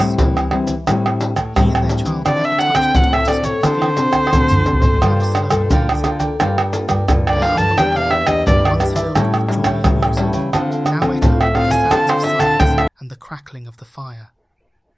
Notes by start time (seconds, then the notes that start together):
Already playing: A2
0.00 A2 G3 C4 E4
0.18 E3, pandeiro, maracas, surdo
0.37 pandeiro, tamborim, maracas
0.51 G3 C4 E4, pandeiro, tamborim, surdo
0.67 pandeiro, maracas, surdo
0.87 A2 G3 C4 E4, pandeiro, tamborim, maracas, surdo
1.06 pandeiro, tamborim, maracas
1.20 pandeiro, maracas
1.36 A2, pandeiro, tamborim, maracas, surdo
1.56 A2 E3 G3 C4 E4, pandeiro, tamborim, maracas, surdo
1.75 pandeiro, tamborim, maracas
1.89 pandeiro, maracas
2.05 E3, pandeiro, maracas, surdo
2.25 D3 C4 F#4 A4 D5, pandeiro, tamborim, maracas, surdo
2.44 E5, pandeiro, maracas
2.59 F#5, pandeiro, tamborim
2.74 D3 C4 F#4 A4 G5, pandeiro, tamborim, maracas, surdo
2.94 A2 F#5, pandeiro, maracas, surdo
3.13 E5, pandeiro, tamborim, maracas
3.27 C4 F#4 A4 D5, pandeiro, tamborim, maracas, surdo
3.44 C#5, pandeiro, maracas, surdo
3.63 D3 C4 F#4 A4 C5, pandeiro, tamborim, maracas, surdo
3.82 pandeiro, tamborim, maracas
3.97 C4 F#4 A4, pandeiro, maracas
4.12 D3, pandeiro, tamborim, maracas, surdo
4.27 tamborim
4.33 A2 D3 C4 F#4 A4, pandeiro, maracas, surdo
4.51 surdo, pandeiro, maracas
4.65 C4 F#4 A4, pandeiro, maracas
4.73 surdo
4.81 G#2, pandeiro, maracas, surdo
4.96 surdo
5.01 G2 G3 A#3 F4 A4 A#4 D5 G5, pandeiro, tamborim, maracas, surdo
5.20 A#4 D5 G5, pandeiro, maracas
5.35 muted cavaquinho stroke, pandeiro, tamborim, maracas
5.50 G2 A#3 F4 A4, pandeiro, tamborim, maracas, surdo
5.70 D3 F4 A#4 D5 G5, pandeiro, maracas, surdo
5.89 A#4 D5 G5, pandeiro, tamborim, maracas
6.03 A#3 F4 A4 A#4 D5 G5, pandeiro, tamborim, maracas, surdo
6.19 A#4 D5 G5, pandeiro, maracas, surdo
6.39 G2 G3 A#3 F4 A4 A#4 D5 G5, pandeiro, tamborim, maracas, surdo
6.58 A#4 D5 G5, pandeiro, tamborim, maracas
6.72 A#3 F4 A4, muted cavaquinho stroke, pandeiro, maracas
6.88 G2 A#4 D5 G5, pandeiro, tamborim, maracas, surdo
7.08 G2 D3 A#3 F4 A4, pandeiro, tamborim, maracas, surdo
7.27 A#4 D5 G5, pandeiro, tamborim, maracas
7.41 A#3 F4 A4 A#4 D5 F5 G5, pandeiro
7.57 G2 A#4 D5 A5, pandeiro, maracas, surdo
7.77 E2 E3 A#3 D4 G4 A#4 D5 E5 G5, pandeiro, tamborim, maracas, surdo
7.96 A#4 D5 E5 F5, pandeiro, maracas
8.10 E5, muted cavaquinho stroke, pandeiro, tamborim
8.26 E2 A#3 D4 G4 D#5, pandeiro, tamborim, maracas, surdo
8.46 G2 E3 G4 A#4 D5 E5, pandeiro, maracas, surdo
8.64 A#4 D5 E5, pandeiro, tamborim, maracas
8.79 A#3 D4 G4 A#4 D5 E5, pandeiro, tamborim, maracas, surdo
8.95 A#4 D5 E5, pandeiro, maracas, surdo
9.15 A2 G3 C#4 E4 A4 C#5 G5, pandeiro, tamborim, maracas, surdo
9.33 A4 C#5 G5, pandeiro, tamborim, maracas
9.49 G3 C#4 E4, muted cavaquinho stroke, pandeiro
9.64 A2 A4 C#5 G5, pandeiro, tamborim, maracas, surdo
9.84 A2 E3 G3 C#4 E4, pandeiro, tamborim, maracas, surdo
10.02 A4 C#5 G5, pandeiro, tamborim, maracas
10.17 G3 C#4 E4 A4 C#5 G5, pandeiro
10.33 C#3 A4 C#5 G5, pandeiro, maracas, surdo
10.53 D3 C4 D4 F4 A4 C5 F5, pandeiro, tamborim, maracas, surdo
10.70 A4 C5 F5, pandeiro, maracas
10.86 muted cavaquinho stroke, pandeiro, tamborim, maracas
11.02 D3 C4 F4 A4, pandeiro, tamborim, maracas, surdo
11.21 A2 D4 A4 C5 F5, pandeiro, maracas, surdo
11.40 A4 C5 E5 F5, pandeiro, tamborim, maracas
11.54 C4 D4 F4 A4 C5 F5, pandeiro, tamborim, maracas
11.70 A4 C5 F5 G#5, pandeiro, maracas, surdo
11.90 D3 C4 D4 F4 A4 C5 F5 A5, pandeiro, tamborim, maracas, surdo
12.09 A4 C5 F5, pandeiro, tamborim, maracas
12.23 C4 F4 A4 E5, muted cavaquinho stroke, pandeiro
12.39 D3 A4 C5 F5 A5, pandeiro, tamborim, maracas, surdo
12.59 A2 D3 C4 F4 A4 G5, pandeiro, tamborim, maracas, surdo
12.78 A4 C5 E5 F5, pandeiro, tamborim, maracas